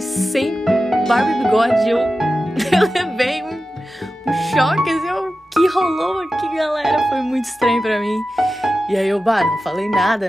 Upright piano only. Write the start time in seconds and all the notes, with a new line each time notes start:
Already playing: F#5
0.67 E5
0.92 F#5
1.18 G#5
1.44 F#5
1.70 E5
1.95 E5
2.20 G#5
2.72 F#5
4.27 G#5
4.53 A5
4.77 C#6
5.56 D#6
5.81 C#6
6.32 G#5
6.85 G#5
6.91 A5
6.98 G#5
7.62 B5
8.38 F#5
8.64 G#5
9.41 B5
9.93 B5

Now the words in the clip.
sem barba e bigode, eu levei um, um choque, assim, o que rolou aqui, galera, foi muito estranho para mim. E aí eu, bah, não falei nada,